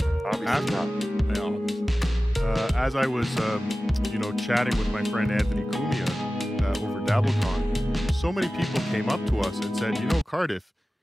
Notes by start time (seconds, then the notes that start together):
0.00 D#2 A#4, kick, closed hi-hat
0.32 A#3 C#4 D#4 G#4, closed hi-hat
0.53 G#4, snare, darbuka dum
0.64 A#3 C#4, closed hi-hat
0.68 G#3 D#4, snare, darbuka tek
1.01 G4, closed hi-hat
1.19 kick
1.35 G#4, closed hi-hat
1.68 closed hi-hat
1.87 A#1, snare
2.01 A#1, snare, closed hi-hat, darbuka tek
2.35 D#1 A#4, closed hi-hat, darbuka dum
2.56 snare
2.69 G#1 G#3 G#4, kick, closed hi-hat
3.02 A#3 B3 D#4 G#4, closed hi-hat
3.22 snare, darbuka dum
3.35 A#3 B3 D#4 D#5, snare, closed hi-hat, darbuka tek
3.40 G#3
3.70 G#4, closed hi-hat
3.89 kick
4.04 G4, closed hi-hat
4.23 closed hi-hat
4.38 G#4, closed hi-hat
4.55 A#3 B3 D#4, closed hi-hat
4.60 G#3
4.71 D#1 G#4, snare, closed hi-hat, darbuka tek
5.05 G#4, closed hi-hat
5.25 darbuka dum
5.39 G#1 B4, kick, closed hi-hat
5.73 A#3 B3 D#4 G#4, closed hi-hat
5.92 snare, darbuka dum
6.06 B3 D#4 G#4, snare, closed hi-hat, darbuka tek
6.11 G#4
6.40 D#4, closed hi-hat
6.59 kick
6.74 G#4, closed hi-hat
7.07 G#2 G#4, closed hi-hat
7.24 A#3 B3 D#4, snare
7.30 G#4
7.41 D#1 G#4, snare, closed hi-hat, darbuka tek
7.75 G#4, closed hi-hat, darbuka dum
7.95 snare
8.09 C#2 G#4, kick, closed hi-hat
8.41 B3 D#4 E4 G#4, closed hi-hat
8.62 snare, darbuka dum
8.73 B3 D#4 D#5, closed hi-hat
8.77 G#3 E4, snare, darbuka tek
9.09 G#4, closed hi-hat
9.28 kick
9.43 G4, closed hi-hat
9.62 closed hi-hat
9.76 G#4, closed hi-hat
9.92 B3 D#4, closed hi-hat
9.96 G#3 E4
10.10 B1 G#4, snare, closed hi-hat, darbuka tek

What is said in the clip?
obviously after- not. yeah, obviously. Uh, as I was, um, you know, chatting with my friend Anthony Cumia uh, over DabbleCon, so many people came up to us and said, "You know, Cardiff,